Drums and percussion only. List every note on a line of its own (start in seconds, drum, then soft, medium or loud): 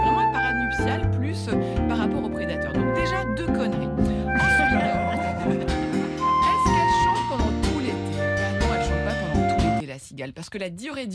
5.68 kick medium
5.68 cross-stick medium
5.68 ride medium
5.92 ride soft
6.17 ride soft
6.41 kick soft
6.41 cross-stick medium
6.41 ride soft
6.66 kick medium
6.66 ride medium
6.90 ride soft
7.15 cross-stick medium
7.15 ride soft
7.39 kick soft
7.39 ride soft
7.63 kick medium
7.63 cross-stick medium
7.63 ride medium
7.88 ride soft
8.12 ride soft
8.36 kick soft
8.36 ride soft
8.60 kick medium
8.60 cross-stick medium
8.60 ride medium
8.85 ride soft
9.09 ride soft
9.34 kick soft
9.34 ride soft
9.58 kick medium
9.58 cross-stick medium
9.58 ride medium